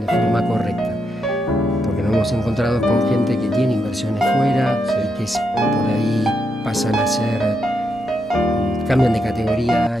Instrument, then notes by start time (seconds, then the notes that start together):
grand piano
Already playing: A#3 B3 C#4 D#4 F4
0.08 A#2 F3 G#3 E5 F5
0.13 C#4 C#5
0.78 D#5
1.23 C#5
1.28 G4
1.47 D#2 C#3 G3 E4
2.13 D#5
2.61 C#5
2.79 G#2 G3 D5
2.87 A#3 C4 G4
3.52 D#5
4.21 G3 A#3 F5
4.26 C5
4.66 D5
4.88 D#5
5.35 F5
5.54 A#2 G#3 G#5
5.62 D3 C4 D5
6.26 G5
6.73 G#3 A#3 C4
6.94 G#5
6.98 D5
7.40 D#5
7.63 F5
8.08 D#5
8.30 D#2 D#3 G3 F5
8.34 F4 D5
8.99 F5
9.47 D#5
9.68 A#2 F3 D#4 F5
9.73 D5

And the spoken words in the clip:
de forma Bien. correcta. Porque nos hemos encontrado con gente que tiene inversiones fuera Sí. y que es- por ahí pasan a ser, mm, cambian de categoría